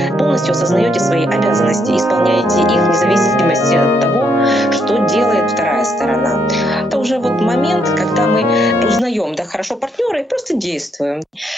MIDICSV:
0, 0, Header, 1, 5, 480
1, 0, Start_track
1, 0, Key_signature, -4, "major"
1, 0, Tempo, 585938
1, 80, Time_signature, 4, 2, 24, 8
1, 3440, Tempo, 600601
1, 7269, End_track
2, 0, Start_track
2, 0, Title_t, "Trumpet"
2, 0, Program_c, 0, 56
2, 2001, Note_on_c, 0, 72, 69
2, 2443, Note_off_c, 0, 72, 0
2, 2485, Note_on_c, 0, 75, 75
2, 3454, Note_on_c, 0, 73, 61
2, 3466, Note_off_c, 0, 75, 0
2, 3921, Note_off_c, 0, 73, 0
2, 3925, Note_on_c, 0, 75, 61
2, 4873, Note_off_c, 0, 75, 0
2, 4892, Note_on_c, 0, 75, 58
2, 5598, Note_off_c, 0, 75, 0
2, 6092, Note_on_c, 0, 68, 66
2, 6313, Note_off_c, 0, 68, 0
2, 6336, Note_on_c, 0, 70, 67
2, 6441, Note_off_c, 0, 70, 0
2, 6564, Note_on_c, 0, 72, 70
2, 6798, Note_off_c, 0, 72, 0
2, 6814, Note_on_c, 0, 73, 77
2, 7269, Note_off_c, 0, 73, 0
2, 7269, End_track
3, 0, Start_track
3, 0, Title_t, "Trumpet"
3, 0, Program_c, 1, 56
3, 83, Note_on_c, 1, 63, 65
3, 553, Note_off_c, 1, 63, 0
3, 564, Note_on_c, 1, 65, 65
3, 1035, Note_off_c, 1, 65, 0
3, 1039, Note_on_c, 1, 63, 68
3, 1382, Note_off_c, 1, 63, 0
3, 1521, Note_on_c, 1, 63, 74
3, 1986, Note_off_c, 1, 63, 0
3, 1991, Note_on_c, 1, 68, 80
3, 2930, Note_off_c, 1, 68, 0
3, 2952, Note_on_c, 1, 65, 64
3, 3262, Note_off_c, 1, 65, 0
3, 3441, Note_on_c, 1, 65, 69
3, 3918, Note_on_c, 1, 68, 68
3, 3930, Note_off_c, 1, 65, 0
3, 4888, Note_on_c, 1, 70, 62
3, 4900, Note_off_c, 1, 68, 0
3, 5610, Note_off_c, 1, 70, 0
3, 5855, Note_on_c, 1, 68, 60
3, 6075, Note_off_c, 1, 68, 0
3, 6096, Note_on_c, 1, 65, 56
3, 6325, Note_on_c, 1, 63, 61
3, 6337, Note_off_c, 1, 65, 0
3, 6802, Note_off_c, 1, 63, 0
3, 6808, Note_on_c, 1, 61, 60
3, 6915, Note_off_c, 1, 61, 0
3, 7045, Note_on_c, 1, 65, 63
3, 7268, Note_off_c, 1, 65, 0
3, 7269, End_track
4, 0, Start_track
4, 0, Title_t, "Trombone"
4, 0, Program_c, 2, 57
4, 75, Note_on_c, 2, 55, 73
4, 313, Note_off_c, 2, 55, 0
4, 319, Note_on_c, 2, 51, 65
4, 555, Note_off_c, 2, 51, 0
4, 561, Note_on_c, 2, 53, 75
4, 670, Note_off_c, 2, 53, 0
4, 793, Note_on_c, 2, 55, 63
4, 904, Note_off_c, 2, 55, 0
4, 1038, Note_on_c, 2, 56, 86
4, 1514, Note_on_c, 2, 60, 88
4, 1527, Note_off_c, 2, 56, 0
4, 1989, Note_off_c, 2, 60, 0
4, 1994, Note_on_c, 2, 56, 80
4, 2230, Note_off_c, 2, 56, 0
4, 2244, Note_on_c, 2, 53, 71
4, 2349, Note_off_c, 2, 53, 0
4, 2480, Note_on_c, 2, 55, 79
4, 2710, Note_off_c, 2, 55, 0
4, 2719, Note_on_c, 2, 56, 65
4, 2826, Note_off_c, 2, 56, 0
4, 2959, Note_on_c, 2, 58, 79
4, 3265, Note_off_c, 2, 58, 0
4, 3442, Note_on_c, 2, 61, 77
4, 3888, Note_off_c, 2, 61, 0
4, 3921, Note_on_c, 2, 60, 57
4, 4166, Note_on_c, 2, 58, 54
4, 4178, Note_off_c, 2, 60, 0
4, 4405, Note_off_c, 2, 58, 0
4, 4410, Note_on_c, 2, 56, 56
4, 4518, Note_off_c, 2, 56, 0
4, 4651, Note_on_c, 2, 58, 50
4, 4759, Note_off_c, 2, 58, 0
4, 4890, Note_on_c, 2, 58, 55
4, 4998, Note_off_c, 2, 58, 0
4, 5129, Note_on_c, 2, 56, 57
4, 5373, Note_on_c, 2, 55, 57
4, 5385, Note_off_c, 2, 56, 0
4, 5610, Note_off_c, 2, 55, 0
4, 5615, Note_on_c, 2, 56, 54
4, 5722, Note_off_c, 2, 56, 0
4, 5855, Note_on_c, 2, 53, 60
4, 6334, Note_on_c, 2, 51, 63
4, 6346, Note_off_c, 2, 53, 0
4, 6800, Note_off_c, 2, 51, 0
4, 6805, Note_on_c, 2, 58, 75
4, 7269, Note_off_c, 2, 58, 0
4, 7269, End_track
5, 0, Start_track
5, 0, Title_t, "Euphonium"
5, 0, Program_c, 3, 58
5, 80, Note_on_c, 3, 51, 67
5, 316, Note_off_c, 3, 51, 0
5, 323, Note_on_c, 3, 48, 62
5, 563, Note_on_c, 3, 46, 62
5, 575, Note_off_c, 3, 48, 0
5, 795, Note_off_c, 3, 46, 0
5, 800, Note_on_c, 3, 49, 65
5, 1043, Note_on_c, 3, 48, 66
5, 1055, Note_off_c, 3, 49, 0
5, 1275, Note_off_c, 3, 48, 0
5, 1280, Note_on_c, 3, 46, 64
5, 1388, Note_off_c, 3, 46, 0
5, 1521, Note_on_c, 3, 44, 62
5, 1628, Note_off_c, 3, 44, 0
5, 1759, Note_on_c, 3, 46, 67
5, 1994, Note_off_c, 3, 46, 0
5, 1998, Note_on_c, 3, 41, 67
5, 2232, Note_off_c, 3, 41, 0
5, 2239, Note_on_c, 3, 44, 70
5, 2346, Note_off_c, 3, 44, 0
5, 2475, Note_on_c, 3, 46, 65
5, 2708, Note_off_c, 3, 46, 0
5, 2712, Note_on_c, 3, 48, 69
5, 2954, Note_on_c, 3, 49, 67
5, 2966, Note_off_c, 3, 48, 0
5, 3191, Note_off_c, 3, 49, 0
5, 3196, Note_on_c, 3, 49, 62
5, 3427, Note_off_c, 3, 49, 0
5, 3432, Note_on_c, 3, 46, 52
5, 3672, Note_on_c, 3, 44, 57
5, 3684, Note_off_c, 3, 46, 0
5, 3910, Note_off_c, 3, 44, 0
5, 3915, Note_on_c, 3, 44, 59
5, 4645, Note_off_c, 3, 44, 0
5, 4888, Note_on_c, 3, 39, 52
5, 5578, Note_off_c, 3, 39, 0
5, 5854, Note_on_c, 3, 44, 61
5, 5961, Note_off_c, 3, 44, 0
5, 6095, Note_on_c, 3, 44, 57
5, 6326, Note_off_c, 3, 44, 0
5, 6330, Note_on_c, 3, 43, 60
5, 6559, Note_off_c, 3, 43, 0
5, 6564, Note_on_c, 3, 44, 58
5, 6672, Note_off_c, 3, 44, 0
5, 6799, Note_on_c, 3, 46, 61
5, 7040, Note_on_c, 3, 41, 56
5, 7052, Note_off_c, 3, 46, 0
5, 7269, Note_off_c, 3, 41, 0
5, 7269, End_track
0, 0, End_of_file